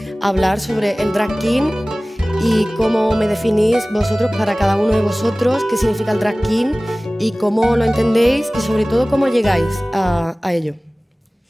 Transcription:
0.05 D4 F#4 B4
0.36 D2 D3 F#4 A4
0.68 C#4 D4 G4 B4 F#5
0.98 D2 C#4 D4 F#4 A4 C#5
1.27 D2 A3 A4 D5
1.37 B4 D5
1.43 B4 D5
1.51 B4 D5
1.58 C#4 D4 F#4 B4 D5
1.65 B4 D5
1.72 B4
1.76 D5
1.87 C#4 D4 F#4 A4
1.91 C#5
2.19 E2 E3 G4 B4
2.26 G4 B4
2.33 G4 B4
2.43 G4 B4
2.51 E4 F#4 G4 B4
2.58 G4 B4
2.66 G4 B4
2.80 E2 E4 F#4 G4 B4 D5
3.09 E2 B2 B4 E5
3.41 E4 F#4 G4
3.72 E4 F#4 G4 D5 F#5
4.00 G2 G3 B4 E5
4.31 E4 G4 B4 D5
4.46 A4 C#5
4.61 G2 E4 G4 B4 D5
4.91 G2 D3 G4 C#5
4.99 A4 C#5
5.07 A4 C#5
5.15 A4 C#5
5.20 E4 G4 A4 B4
5.25 A4 C#5
5.32 A4 C#5
5.39 C#5
5.51 E4 G4 B4
5.80 A2 A3 F#4 A4
5.90 F#4 A4
5.98 F#4 A4
6.04 F#4 A4
6.12 F#4 A4 C#5
6.19 F#4 A4
6.27 F#4 A4
6.35 F#4 A4
6.42 A2 F#4 A4 C#5
6.48 F#4 A4
6.57 F#4 A4
6.64 F#4 A4
6.72 A2 E3 F#4 A4
6.79 F#4 A4
6.87 F#4 A4
7.04 F#4 A4 C#5
7.33 F#4 A4 C#5
7.62 D2 D3 D5 F#5
7.87 D5 F#5
7.93 A3 D4 F#4 C#5 E5
8.24 D2 D4 F#4 B4 D5
8.53 D2 A3 A4 C#5
8.62 A4 C#5
8.69 A4 C#5
8.77 A4 C#5
8.84 C#4 D4 F#4 A4 C#5
8.93 A4 C#5
9.00 A4 C#5
9.06 A4 C#5
9.14 C#4 D4 F#4 A4 C#5
9.21 A4 C#5
9.28 A4 C#5
9.44 G1 G3 G4 B4
9.75 G4 B4 F#5
10.05 G1 D4 G4 B4

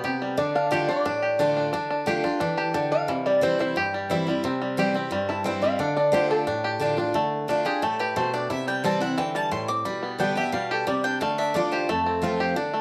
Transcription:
Already playing: B3 D4 F5
0.04 C3 G4
0.22 G3
0.37 D3 D4 D5
0.55 D4 F5
0.71 D3 A3 D4 F4 G4 D5
0.88 D4 F4 D5
1.05 A2 D4
1.22 G4
1.39 D3 A3 D4 F4
1.57 D4
1.73 D3 D4
1.90 D4
2.06 D3 A3 D4 F4 G4
2.24 D4 F4
2.40 E3 D4
2.57 G4 A5
2.74 D3 D4 G5
2.92 D4 F5
3.08 C3 E3
3.26 G3 D5
3.41 E3 G3 C4 E4 C5
3.59 C4 E4 C5
3.76 G2 G4
3.94 G3
4.10 E3 G3 C4 E4
4.27 G3 C4 E4
4.44 C3 C4
4.62 G3
4.77 E3 G3 C4 E4 G4
4.94 C4 E4
5.11 G2 G3
5.29 E4 A5
5.44 E3 G3 C4 E4 G5
5.62 G3 C4 E4 F5
5.79 D3 D4
5.96 D4 D5
6.12 D3 A3 D4 F4 G4 C5
6.31 D4 A4
6.47 A2 D4
6.64 G4
6.80 D3 A3 D4 F4
6.97 D4 F4
7.14 D3 A3
7.48 D3 A3 D4 F4
7.65 D4 F4 G4 G#4
7.82 A2 A3 A4
7.99 G4 B4
8.16 B2 A3 C5
8.34 D4 D5
8.50 C3 E4 E5
8.67 G3 G5
8.84 E3 G3 C4 E4 A5
9.00 C4 E4 F#5
9.18 D3 E3 G5
9.35 G3 A5
9.51 A2 E4 C6
9.68 C4 D6
9.85 B2 G3 B5
10.03 B3
10.18 D3 G3 B3 D4 G4 G5
10.35 B3 G4 E5
10.52 B2 G3 F5
10.71 G4 A4
10.87 C3 G3 D5
11.04 D4 G5
11.21 D3 A3 F5
11.38 D4 E5
11.54 D3 A3 D4 F4 D5
11.72 G4 C5
11.89 F2 A3 A4
12.06 C4
12.22 F3 A3 C4 F4
12.40 G4
12.56 D3 D4
12.73 A3

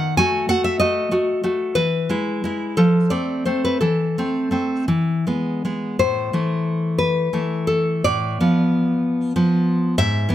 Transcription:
Already playing: D#3 F#5
0.17 A3 F#4 G#5
0.49 A3 F#4 F#5
0.64 E5
0.80 A3 F#4 D#5
1.11 A3 F#4
1.44 A3 F#4
1.75 E3 B4
2.09 G#3 E4
2.44 G#3 E4
2.77 F3 A4
3.10 A3 C4 D5
3.45 A3 C4 C5
3.65 B4
3.81 E3 A4
4.18 A3 C4
4.51 A3 C4
4.88 E3
5.27 G#3 B3
5.65 G#3 B3
5.99 A2 C5
6.33 E3 A3
6.98 B4
7.33 E3 A3
7.67 A4
8.04 A2 D5
8.40 F3 B3
9.36 F3 B3
9.98 G#2 E5
10.29 E3 B3

